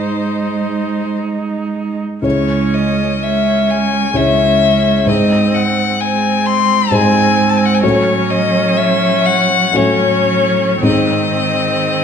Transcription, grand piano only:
0.00 2.20 G#2 soft
0.00 2.20 D#4 soft
0.00 2.20 G#4 soft
0.00 2.20 D#5 soft
2.22 4.11 C#2 soft
2.22 4.11 E4 soft
2.22 4.11 G#4 soft
2.22 4.12 C#5 soft
4.14 5.04 C#2 soft
4.14 5.04 E4 soft
4.14 5.05 G#4 soft
4.14 5.05 C#5 soft
5.06 6.87 G#2 soft
5.06 6.88 D#4 soft
5.06 6.88 G#4 soft
5.06 6.88 C5 soft
6.91 7.80 G#2 soft
6.91 7.80 D#4 soft
6.91 7.80 G#4 soft
6.91 7.80 C5 soft
7.82 9.72 A2 soft
7.82 9.72 C#4 soft
7.82 9.72 F#4 soft
7.82 9.72 C#5 soft
9.73 10.80 A2 soft
9.73 10.80 C#4 soft
9.73 10.80 F#4 soft
9.73 10.80 C#5 soft
10.82 12.04 G#2 soft
10.82 12.04 C4 soft
10.82 12.04 D#4 soft
10.82 12.04 G#4 soft

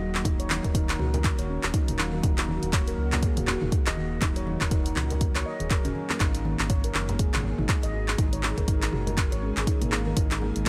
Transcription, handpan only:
0.01 0.14 F#4 medium
0.25 0.33 D#4 loud
0.40 0.49 C#5 loud
0.64 0.70 A#4 medium
0.75 0.88 D#4 loud
0.99 1.13 F#4 medium
1.14 1.20 A#4 medium
1.39 1.48 C#5 loud
1.49 1.57 C#4 medium
1.74 1.87 D#4 loud
1.89 1.98 A#3 loud
2.13 2.19 A#4 medium
2.24 2.37 D#4 loud
2.48 2.61 A#3 medium
2.73 2.86 C#5 loud
2.88 2.93 A#4 loud
3.12 3.22 A#3 medium
3.23 3.36 G#4 medium
3.48 3.61 A#3 medium
3.62 3.71 D#4 medium
3.87 3.96 D#5 loud
3.97 4.11 F#4 medium
4.22 4.30 D#4 loud
4.37 4.46 C#5 loud
4.61 4.67 A#4 medium
4.72 4.85 D#4 loud
4.96 5.10 F#4 medium
5.11 5.16 A#4 medium
5.36 5.45 C#5 loud
5.46 5.60 D#5 loud
5.60 5.70 G#4 medium
5.71 5.84 A#4 loud
5.85 5.91 C#4 loud
6.10 6.20 A#3 loud
6.20 6.33 D#4 loud
6.45 6.58 A#3 medium
6.70 6.83 C#5 loud
6.84 6.90 A#4 loud
7.09 7.18 A#3 medium
7.19 7.32 G#4 medium
7.44 7.57 A#3 medium
7.59 7.68 D#4 medium
7.83 7.93 D#5 loud
7.94 8.07 F#4 medium
8.19 8.26 D#4 loud
8.33 8.42 C#5 loud
8.58 8.63 A#4 medium
8.68 8.81 D#4 loud
8.93 9.07 F#4 medium
9.07 9.13 A#4 medium
9.32 9.41 C#5 loud
9.43 9.50 C#4 medium
9.67 9.80 D#4 loud
9.82 9.92 A#3 loud
10.07 10.12 A#4 medium
10.17 10.30 D#4 loud
10.42 10.55 A#3 medium

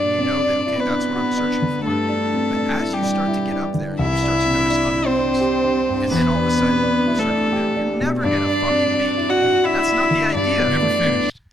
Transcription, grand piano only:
0.00 1.81 G2 medium
0.00 0.33 D4 soft
0.19 0.42 C4 soft
0.43 0.80 D4 soft
0.66 0.90 E4 soft
0.90 1.28 D4 soft
1.15 1.52 F#4 soft
1.38 1.76 D4 soft
1.62 1.85 D3 soft
1.86 3.95 G2 medium
2.09 2.47 D4 soft
2.34 2.57 C4 soft
2.57 2.94 D4 soft
2.80 3.04 E4 soft
3.03 3.41 D4 soft
3.28 3.66 E4 soft
3.51 3.89 D4 soft
3.74 3.98 D3 soft
3.99 6.07 C2 medium
4.23 4.60 D4 soft
4.45 4.69 C4 soft
4.70 5.07 D4 medium
4.93 5.17 E4 soft
5.16 5.55 D4 medium
5.41 5.78 G4 medium
5.64 6.02 D4 soft
5.89 6.12 G2 soft
6.12 8.19 E2 medium
6.35 6.72 D4 medium
6.59 6.82 C4 soft
6.83 7.20 D4 medium
7.07 7.30 E4 soft
7.30 7.67 D4 medium
7.53 7.90 G4 medium
7.76 8.14 D4 medium
8.01 8.23 B2 medium
8.24 10.31 G2 medium
8.46 8.84 D4 medium
8.70 8.93 C4 medium
8.94 9.31 D4 medium
9.17 9.41 E4 medium
9.42 9.79 D4 medium
9.65 10.02 F#4 medium
9.88 10.25 D4 medium
10.11 10.34 D3 medium
10.34 11.30 G2 medium
10.58 10.96 B3 medium
10.82 11.05 A3 medium
11.05 11.30 B3 medium

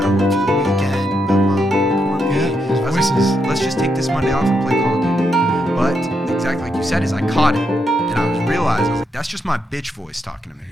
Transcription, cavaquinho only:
0.02 0.07 D5 loud
0.19 0.24 C5 medium
0.32 0.49 B4 medium
0.47 0.65 A4 medium
0.65 0.81 D5 loud
0.80 0.85 C5 medium
0.93 1.53 B4 loud
1.57 1.70 G4 medium
1.71 2.16 A4 medium
2.19 3.01 C5 loud
2.97 3.44 A#4 medium
3.44 3.60 A4 medium
3.60 4.08 G4 medium
4.09 4.14 F4 medium
4.22 4.67 G4 medium
4.71 5.15 A4 medium
5.18 5.34 C5 medium
5.33 5.95 A#4 loud
5.95 7.17 A4 medium
7.56 7.64 C5 loud
7.87 8.14 A#4 medium
8.17 8.39 A4 medium
8.40 8.46 A4 medium
8.47 8.77 G4 medium
8.78 9.04 A#4 medium

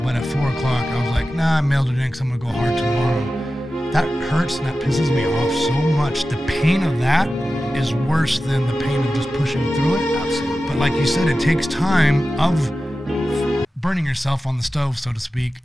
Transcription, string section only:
0.00 0.14 G#3 medium
0.00 0.14 D4 medium
0.00 0.18 F4 medium
0.19 1.71 A#3 medium
0.19 1.71 D#4 medium
0.19 1.75 G4 medium
2.54 3.67 G#3 medium
2.54 3.67 C4 medium
2.54 3.27 F4 loud
3.71 4.84 C4 medium
3.71 4.84 F4 medium
3.71 4.84 G#4 medium
4.89 6.01 C#4 medium
4.89 6.02 F4 medium
4.89 6.05 A#4 loud
6.06 7.19 C#4 medium
6.06 7.19 F4 medium
6.06 6.93 G#4 medium
7.24 8.36 G#3 medium
7.24 8.36 C#4 medium
7.24 7.97 F4 medium
8.41 9.54 C4 medium
8.41 9.54 C#4 medium
8.41 9.53 G#4 medium
9.59 10.71 C#4 medium
9.59 10.75 A#4 loud
10.77 11.89 C#4 medium
10.77 11.89 F4 medium
10.77 11.59 A#4 loud
11.94 13.05 G#3 medium
11.94 13.05 C4 medium
11.94 12.67 F4 medium
13.09 13.65 B3 medium
13.09 13.65 F4 medium
13.09 13.65 G#4 medium

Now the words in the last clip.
But at four o'clock, I was like, nah, I mailed it in because I'm gonna go hard tomorrow. That hurts and that pisses me off so much. The pain of that mm-hmm. is worse than the pain of just pushing through it. Absolutely. But like you said, it takes time of burning yourself on the stove, so to speak.